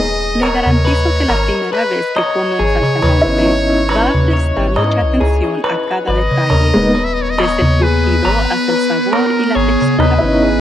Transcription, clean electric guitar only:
0.00 0.38 G#4 medium
0.42 0.82 A#4 medium
0.85 1.25 B4 medium
1.28 1.70 A#4 medium
1.72 2.12 B4 medium
2.16 2.58 D#5 medium
2.59 2.99 G#4 medium
3.03 3.43 B4 medium
3.47 3.86 C#5 medium
3.90 4.32 B4 medium
4.33 4.73 C#5 medium
4.77 5.19 D#5 medium
5.20 5.60 G#4 medium
5.64 6.04 B4 medium
6.07 6.47 B4 medium
6.51 6.93 A#4 medium
6.95 7.34 B4 medium
7.38 7.80 D#5 medium
7.82 8.21 G#4 medium
8.25 8.64 A#5 medium
8.68 9.08 B4 medium
9.12 9.54 A#4 medium
9.55 9.95 C#5 medium
9.99 10.40 D#5 medium
10.42 10.60 G#4 medium

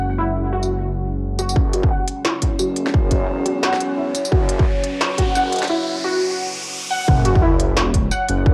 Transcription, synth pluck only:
0.18 0.51 E4 medium
0.53 1.20 F#4 medium
1.39 1.50 F#4 medium
1.73 1.89 F#4 medium
1.91 2.02 F#5 medium
2.25 2.58 E4 medium
2.59 3.27 F#4 medium
3.46 3.62 F#4 medium
3.63 3.74 F#5 medium
3.97 4.30 E4 medium
4.32 4.99 F#4 medium
5.18 5.34 F#4 medium
5.35 5.47 F#5 medium
5.70 6.03 E4 medium
6.04 6.72 F#4 medium
6.91 7.02 F#5 medium
7.25 7.42 F#4 medium
7.42 7.53 E4 loud
8.11 8.23 F#5 medium

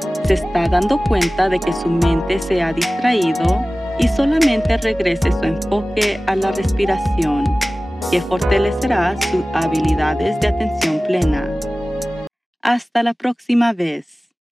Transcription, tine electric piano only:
0.00 0.02 G#3 medium
0.00 1.20 G#3 medium
0.00 0.02 A#3 medium
0.00 1.20 A#3 medium
0.00 0.03 C#4 medium
0.00 1.20 C#4 medium
0.00 0.03 D#4 medium
0.00 1.21 D#4 medium
0.00 1.21 F#4 medium
0.00 2.03 A#4 medium
1.62 1.93 G#3 medium
1.62 1.93 A#3 medium
1.62 1.93 C#4 medium
1.62 1.94 D#4 medium
1.62 1.94 F#4 loud
2.02 2.92 F#3 loud
2.02 2.92 A#3 loud
2.02 2.92 C#4 loud
2.02 2.92 E4 loud
2.02 2.93 A#4 loud
3.22 4.40 F#3 medium
3.22 4.40 A#3 medium
3.22 4.40 C#4 medium
3.22 4.41 E4 medium
3.22 4.41 A#4 medium
5.22 6.12 G#3 medium
5.22 5.29 A#3 medium
5.22 6.12 C#4 medium
5.22 6.12 F#4 medium
5.22 6.12 A#4 loud
5.29 6.15 B3 medium
6.41 7.60 G#3 medium
6.41 7.60 B3 medium
6.41 7.60 C#4 medium
6.41 7.61 F#4 medium
6.41 6.50 A4 medium
6.50 7.64 A#4 medium
8.01 8.33 G#3 medium
8.01 8.33 B3 medium
8.01 8.33 C#4 medium
8.01 8.33 F#4 medium
8.01 8.34 A#4 loud
8.41 9.31 G#3 loud
8.41 9.32 B3 loud
8.41 9.32 C#4 loud
8.41 9.32 F4 loud
8.41 9.32 B4 loud
9.61 10.80 G#3 medium
9.61 10.80 B3 medium
9.61 10.80 C#4 medium
9.61 10.80 F4 medium
9.61 9.70 G4 medium
9.70 10.84 G#4 medium
11.22 12.27 G#3 medium
11.22 12.27 A#3 medium
11.22 12.27 C#4 medium
11.22 12.27 D#4 medium
11.22 12.27 A#4 medium

